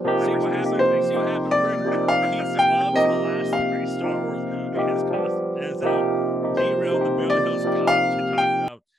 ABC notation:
X:1
M:4/4
L:1/16
Q:"Swing 16ths" 1/4=83
K:Cm
V:1 name="Grand piano"
z4 c4 d3 f3 g2 | e3 f8 z4 z | z4 c4 d3 f3 g2 |]
V:2 name="Tine electric piano"
[C,F,B,EG]2 z [C,F,B,EG]2 z [C,F,B,EG]3 z [C,F,B,EG]4- [C,F,B,EG] z | [C,F,B,EG]4- [C,F,B,EG] z [C,F,B,EG]3 z [C,F,B,EG]2 [F,G,A,=B,DG]3 z | [C,F,B,EG]2 z [C,F,B,EG]2 z [C,F,B,EFG]3 z [C,F,B,EG]4- [C,F,B,EG] z |]